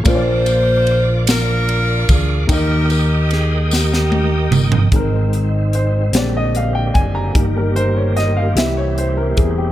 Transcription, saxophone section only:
\new Staff \with { instrumentName = "Saxophone section" } { \time 6/8 \key aes \major \tempo 4. = 49 << { c''4. bes'4 aes'8 | bes'8 bes'8 aes'8 g'4 r8 | r2. | r2. | } \\ { f'4. <d' f'>4. | <ees' g'>4. <bes ees'>4. | r2. | r2. | } >> }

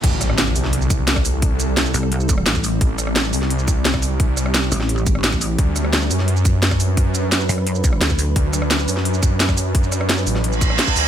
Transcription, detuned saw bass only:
\new Staff \with { instrumentName = "Detuned saw bass" } { \clef bass \time 4/4 \key a \dorian \tempo 4 = 173 a,,4. c,2~ c,8~ | c,4. r2 r8 | a,,4. c,2~ c,8~ | c,4. r2 r8 |
d,4. fis,2~ fis,8~ | fis,4. r2 r8 | d,4. fis,2~ fis,8~ | fis,4. a,,4. r8 d,8 | }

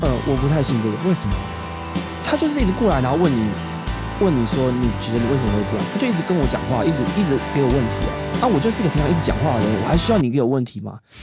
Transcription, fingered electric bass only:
\new Staff \with { instrumentName = "Fingered electric bass" } { \clef bass \time 4/4 \key a \minor \tempo 4 = 94 a,,8 a,,8 r4 e,2 | a,,8 e,4. a,,4. g,,16 r16 | g,,8 g,,8 r4 d,2 | g,,8 d,4. g,,4. g,,16 a,,16 | }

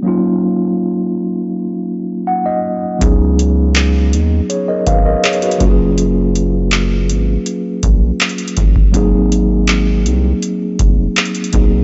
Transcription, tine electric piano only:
\new Staff \with { instrumentName = "Tine electric piano" } { \time 4/4 \key ees \minor \tempo 4 = 81 << { r2. ges''16 ees''8. | r2 <aes' des''>16 <bes' ees''>16 <ces'' f''>16 <bes' ees''>16 <aes' des''>16 <ges' ces''>8 r16 | r1 | r1 | } \\ { <ges bes des' ees' f'>1 | <ges ces' des' ees' aes'>2.~ <ges ces' des' ees' aes'>8 <ges bes des' f' ges' aes'>8~ | <ges bes des' f' ges' aes'>2.~ <ges bes des' f' ges' aes'>8 r8 | <ges bes c' ees' aes'>2.~ <ges bes c' ees' aes'>8 <ges bes c' ees' aes'>8 | } >> }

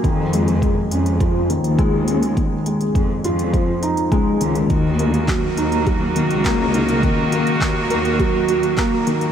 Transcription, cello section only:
\new Staff \with { instrumentName = "Cello section" } { \clef bass \time 4/4 \key cis \mixolydian \tempo 4 = 103 eis,4. eis,4~ eis,16 dis,4~ dis,16~ | dis,8. r16 eis,8 eis,4~ eis,16 r16 cis,8 cis,8 | dis,4. dis,4~ dis,16 cis,4~ cis,16~ | cis,8. r16 dis,8 dis,4~ dis,16 r4 r16 | }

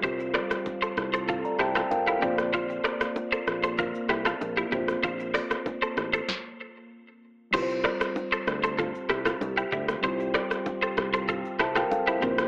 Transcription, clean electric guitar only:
\new Staff \with { instrumentName = "Clean electric guitar" } { \time 4/4 \key bes \lydian \tempo 4 = 96 <g' c''>16 r16 <bes' d''>16 r8 <a' c''>16 r16 <a' c''>16 <f' a'>16 r16 <e' g'>16 <f' a'>16 r16 <e' g'>16 <c' g'>16 r16 | <f' c''>16 r16 <bes' d''>16 r8 <a' c''>16 r16 <a' c''>16 <f' bes'>16 r16 <e' g'>16 <f' a'>16 r16 <e' g'>16 <e' g'>16 r16 | <f' c''>16 r16 <bes' d''>16 r8 <a' c''>16 r16 <a' c''>16 r2 | <g' c''>16 r16 <bes' d''>16 r8 <a' c''>16 r16 <a' c''>16 <f' a'>16 r16 <e' g'>16 <f' a'>16 r16 <e' g'>16 <e' g'>16 r16 |
<g' c''>16 r16 <bes' d''>16 r8 <a' c''>16 r16 <a' c''>16 <f' a'>16 r16 <e' g'>16 <f' a'>16 r16 <e' g'>16 <c' g'>16 r16 | }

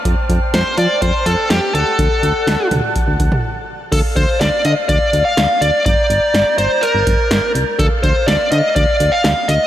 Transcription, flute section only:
\new Staff \with { instrumentName = "Flute section" } { \time 4/4 \key d \phrygian \tempo 4 = 124 << { <g'' a'' f'''>2.~ <g'' a'' f'''>8 <fis'' a'' fis'''>8~ | <fis'' a'' fis'''>1 | <f'' f''' a'''>1 | <bes'' g'''>1 |
<f'' f'''>1 | } \\ { c''2.~ c''8 d''8~ | d''1 | d''1~ | d''1~ |
d''1 | } >> }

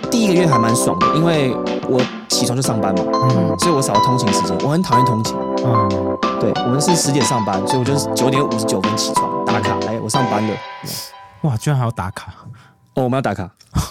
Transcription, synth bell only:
\new Staff \with { instrumentName = "Synth bell" } { \time 4/4 \key e \minor \tempo 4 = 92 r8. c'''16 r8 d'''16 r2 r16 | r8. c'''16 r8 c'''16 r16 b''8. r8. b''16 r16 | r8. c'''16 r8 d'''16 r2 r16 | r8. c'''16 r8 c'''16 r16 b''8. r8. b''8 |
r1 | }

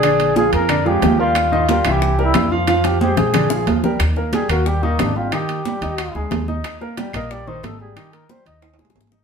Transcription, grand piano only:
\new Staff \with { instrumentName = "Grand piano" } { \time 4/4 \key ees \major \tempo 4 = 182 <d d' d''>4 <f f' aes'>4 <d d' d''>8 <f aes f'>4 <g g' bes'>8~ | <g g' bes'>8 <ees ees' ees''>8 <g g' bes'>8 <fes fes' fes''>4 <g g' bes'>4 <f f' f''>8 | <f f' f''>4 <aes aes' c''>4 <d d' d''>8 <f f' aes'>4 <g g' bes'>8 | r8 <bes bes'>8 <g g'>8 <bes bes'>8 <g g'>8 <ees ees'>4 <g g'>8 |
<ees ees'>4 <g g'>8 <ees' ees''>4 <aes aes'>4 <ees' ees''>8~ | <ees' ees''>8 <bes bes'>8 <g g'>8 <bes bes'>8 <g g'>8 <ees ees'>4 <g g'>8 | <ees ees'>4 <g g'>8 <ees' ees''>4 <aes aes'>4 <ees' ees''>8 | }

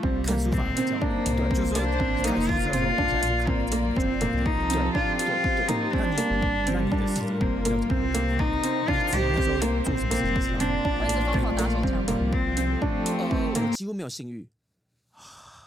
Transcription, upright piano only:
\new Staff \with { instrumentName = "Upright piano" } { \time 4/4 \key c \dorian \tempo 4 = 122 c'8 bes4 c'8 d'4 c'8 bes8 | c'8 bes4 c'8 d'4 c'8 bes8 | c'8 bes4 c'8 d'4 c'8 bes8 | c'8 bes4 c'8 d'4 c'8 bes8 |
c'8 bes4 c'8 d'4 c'8 bes8 | c'8 bes4 c'8 d'4 c'8 bes8 | c'8 bes4 c'8 d'4 c'8 bes8 | }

